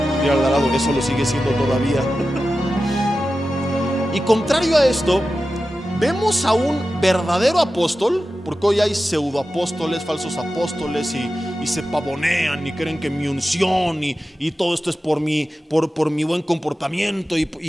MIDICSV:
0, 0, Header, 1, 6, 480
1, 0, Start_track
1, 0, Key_signature, 6, "major"
1, 0, Tempo, 733496
1, 602, Time_signature, 6, 3, 24, 8
1, 1563, Tempo, 778210
1, 2043, Tempo, 823045
1, 2523, Tempo, 888889
1, 3003, Tempo, 969305
1, 3483, Tempo, 1050788
1, 3963, Tempo, 1149425
1, 4443, Tempo, 1244813
1, 7075, End_track
2, 0, Start_track
2, 0, Title_t, "Violin section"
2, 0, Program_c, 0, 48
2, 0, Note_on_c, 0, 75, 97
2, 352, Note_off_c, 0, 75, 0
2, 365, Note_on_c, 0, 82, 100
2, 599, Note_on_c, 0, 71, 96
2, 603, Note_off_c, 0, 82, 0
2, 1316, Note_on_c, 0, 73, 83
2, 1318, Note_off_c, 0, 71, 0
2, 1561, Note_off_c, 0, 73, 0
2, 1563, Note_on_c, 0, 77, 78
2, 1676, Note_on_c, 0, 78, 76
2, 1681, Note_off_c, 0, 77, 0
2, 1798, Note_off_c, 0, 78, 0
2, 1798, Note_on_c, 0, 80, 91
2, 2040, Note_on_c, 0, 73, 88
2, 2041, Note_off_c, 0, 80, 0
2, 2756, Note_off_c, 0, 73, 0
2, 2764, Note_on_c, 0, 75, 68
2, 3231, Note_off_c, 0, 75, 0
2, 3239, Note_on_c, 0, 77, 65
2, 3479, Note_off_c, 0, 77, 0
2, 3484, Note_on_c, 0, 78, 62
2, 4198, Note_off_c, 0, 78, 0
2, 4925, Note_on_c, 0, 78, 58
2, 6583, Note_off_c, 0, 78, 0
2, 7075, End_track
3, 0, Start_track
3, 0, Title_t, "Violin section"
3, 0, Program_c, 1, 48
3, 0, Note_on_c, 1, 63, 89
3, 363, Note_off_c, 1, 63, 0
3, 366, Note_on_c, 1, 70, 86
3, 603, Note_on_c, 1, 59, 89
3, 604, Note_off_c, 1, 70, 0
3, 1305, Note_off_c, 1, 59, 0
3, 1319, Note_on_c, 1, 61, 73
3, 1563, Note_off_c, 1, 61, 0
3, 1565, Note_on_c, 1, 65, 74
3, 1682, Note_off_c, 1, 65, 0
3, 1682, Note_on_c, 1, 66, 72
3, 1799, Note_off_c, 1, 66, 0
3, 1807, Note_on_c, 1, 68, 79
3, 2046, Note_off_c, 1, 68, 0
3, 2046, Note_on_c, 1, 61, 74
3, 2759, Note_off_c, 1, 61, 0
3, 2765, Note_on_c, 1, 63, 61
3, 3237, Note_on_c, 1, 65, 54
3, 3241, Note_off_c, 1, 63, 0
3, 3483, Note_off_c, 1, 65, 0
3, 3484, Note_on_c, 1, 66, 60
3, 4184, Note_off_c, 1, 66, 0
3, 4926, Note_on_c, 1, 78, 45
3, 6583, Note_off_c, 1, 78, 0
3, 7075, End_track
4, 0, Start_track
4, 0, Title_t, "Viola section"
4, 0, Program_c, 2, 48
4, 0, Note_on_c, 2, 54, 66
4, 0, Note_on_c, 2, 61, 71
4, 585, Note_off_c, 2, 61, 0
4, 598, Note_on_c, 2, 51, 73
4, 599, Note_on_c, 2, 59, 70
4, 600, Note_off_c, 2, 54, 0
4, 1303, Note_off_c, 2, 51, 0
4, 1303, Note_off_c, 2, 59, 0
4, 1317, Note_on_c, 2, 59, 68
4, 1319, Note_on_c, 2, 53, 65
4, 2028, Note_off_c, 2, 59, 0
4, 2043, Note_off_c, 2, 53, 0
4, 2045, Note_on_c, 2, 58, 65
4, 2047, Note_on_c, 2, 54, 63
4, 2746, Note_off_c, 2, 54, 0
4, 2758, Note_on_c, 2, 53, 59
4, 2758, Note_on_c, 2, 59, 56
4, 2759, Note_off_c, 2, 58, 0
4, 3483, Note_off_c, 2, 53, 0
4, 3483, Note_off_c, 2, 59, 0
4, 3484, Note_on_c, 2, 54, 51
4, 3485, Note_on_c, 2, 58, 55
4, 4782, Note_off_c, 2, 54, 0
4, 4782, Note_off_c, 2, 58, 0
4, 4923, Note_on_c, 2, 66, 49
4, 4924, Note_on_c, 2, 58, 46
4, 6581, Note_off_c, 2, 58, 0
4, 6581, Note_off_c, 2, 66, 0
4, 7075, End_track
5, 0, Start_track
5, 0, Title_t, "Cello section"
5, 0, Program_c, 3, 48
5, 0, Note_on_c, 3, 51, 77
5, 362, Note_off_c, 3, 51, 0
5, 363, Note_on_c, 3, 58, 77
5, 597, Note_off_c, 3, 58, 0
5, 603, Note_on_c, 3, 47, 89
5, 1317, Note_on_c, 3, 49, 80
5, 1320, Note_off_c, 3, 47, 0
5, 1562, Note_off_c, 3, 49, 0
5, 1563, Note_on_c, 3, 53, 69
5, 1681, Note_off_c, 3, 53, 0
5, 1685, Note_on_c, 3, 54, 71
5, 1800, Note_on_c, 3, 56, 73
5, 1803, Note_off_c, 3, 54, 0
5, 2040, Note_on_c, 3, 49, 75
5, 2043, Note_off_c, 3, 56, 0
5, 2757, Note_off_c, 3, 49, 0
5, 2760, Note_on_c, 3, 51, 64
5, 3229, Note_off_c, 3, 51, 0
5, 3239, Note_on_c, 3, 53, 58
5, 3484, Note_off_c, 3, 53, 0
5, 3485, Note_on_c, 3, 54, 58
5, 4185, Note_off_c, 3, 54, 0
5, 4923, Note_on_c, 3, 54, 47
5, 6580, Note_off_c, 3, 54, 0
5, 7075, End_track
6, 0, Start_track
6, 0, Title_t, "Double bass section"
6, 0, Program_c, 4, 48
6, 0, Note_on_c, 4, 39, 80
6, 586, Note_off_c, 4, 39, 0
6, 597, Note_on_c, 4, 32, 69
6, 1317, Note_off_c, 4, 32, 0
6, 1321, Note_on_c, 4, 37, 78
6, 2042, Note_on_c, 4, 42, 67
6, 2044, Note_off_c, 4, 37, 0
6, 2744, Note_off_c, 4, 42, 0
6, 2757, Note_on_c, 4, 37, 57
6, 3483, Note_off_c, 4, 37, 0
6, 3486, Note_on_c, 4, 42, 46
6, 4783, Note_off_c, 4, 42, 0
6, 4923, Note_on_c, 4, 42, 46
6, 6581, Note_off_c, 4, 42, 0
6, 7075, End_track
0, 0, End_of_file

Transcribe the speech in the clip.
De al lado, eso lo sigue siendo todavía. y contrario a esto, vemos a un verdadero apóstol, porque hoy hay pseudoapóstoles, falsos apóstoles, y, se pavonean y creen que mi unción y, todo esto es por mi, por, por buen comportamiento, y